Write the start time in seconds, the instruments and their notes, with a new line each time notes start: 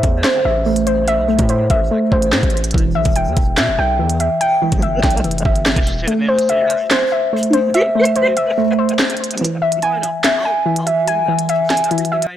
Already playing: synth pluck A3 C5 E5
0.03 808-style bass E2, kick, closed hi-hat
0.24 synth pluck C5, snare, clap, closed hi-hat
0.45 808-style bass A1, synth pluck E5
0.66 synth pluck A3
0.76 closed hi-hat
0.87 synth pluck C5, closed hi-hat
1.08 synth pluck E5, closed hi-hat
1.18 808-style bass B1
1.28 synth pluck A3
1.39 808-style bass A2, kick, closed hi-hat
1.49 synth pluck C5, closed hi-hat
1.70 808-style bass A1, synth pluck E5, kick, closed hi-hat
1.91 synth pluck A3
2.12 808-style bass A1, synth pluck C5, kick
2.22 closed hi-hat
2.32 808-style bass A2, snare, clap
2.43 808-style bass A1, kick, closed hi-hat
2.50 closed hi-hat
2.57 closed hi-hat
2.64 closed hi-hat
2.71 808-style bass E1, synth pluck E3, kick, closed hi-hat
2.78 closed hi-hat
2.95 808-style bass B1, synth pluck E5
3.05 808-style bass E1, kick, closed hi-hat
3.16 synth pluck G5, closed hi-hat
3.27 808-style bass E2
3.37 808-style bass E1, kick, closed hi-hat
3.57 808-style bass B2, synth pluck E5, snare, clap, closed hi-hat
3.68 808-style bass E1
3.78 808-style bass B1, synth pluck G5
3.99 808-style bass E2, synth pluck E3
4.10 closed hi-hat
4.20 synth pluck E5, closed hi-hat
4.41 synth pluck G5, closed hi-hat
4.62 synth pluck E3
4.72 808-style bass G1, kick, closed hi-hat
4.82 synth pluck E5, closed hi-hat
5.03 808-style bass B1, synth pluck G5, kick, snare, closed hi-hat
5.10 closed hi-hat
5.17 closed hi-hat
5.24 808-style bass F1, synth pluck E3, closed hi-hat
5.31 closed hi-hat
5.38 closed hi-hat
5.45 808-style bass G1, synth pluck E5, kick
5.56 closed hi-hat
5.66 snare, clap
5.76 808-style bass E1, kick, closed hi-hat
5.87 closed hi-hat, open hi-hat
5.97 808-style bass D1
6.07 synth pluck A3, closed hi-hat
6.28 synth pluck C5
6.39 closed hi-hat
6.49 synth pluck E5, closed hi-hat
6.70 closed hi-hat
6.91 synth pluck C5, snare, clap, closed hi-hat
7.12 synth pluck E5
7.33 synth pluck A3
7.43 closed hi-hat
7.53 synth pluck C5, closed hi-hat
7.74 synth pluck E5, closed hi-hat
7.95 synth pluck A3
8.05 closed hi-hat
8.16 synth pluck C5, closed hi-hat
8.37 synth pluck E5, closed hi-hat
8.58 synth pluck A3
8.79 synth pluck C5
8.89 closed hi-hat
8.99 snare, clap
9.10 closed hi-hat
9.17 closed hi-hat
9.24 closed hi-hat
9.31 closed hi-hat
9.38 synth pluck E3, closed hi-hat
9.45 closed hi-hat
9.62 synth pluck E5
9.72 closed hi-hat
9.82 synth pluck G#5, closed hi-hat
10.03 closed hi-hat
10.24 synth pluck E5, snare, clap, closed hi-hat
10.45 synth pluck G#5
10.66 synth pluck E3
10.76 closed hi-hat
10.87 synth pluck E5, closed hi-hat
11.08 synth pluck G#5, closed hi-hat
11.28 synth pluck E3
11.39 closed hi-hat
11.49 synth pluck E5, closed hi-hat
11.70 synth pluck G#5, snare, closed hi-hat
11.77 closed hi-hat
11.84 closed hi-hat
11.91 synth pluck E3, closed hi-hat
11.98 closed hi-hat
12.05 closed hi-hat
12.12 synth pluck E5
12.22 closed hi-hat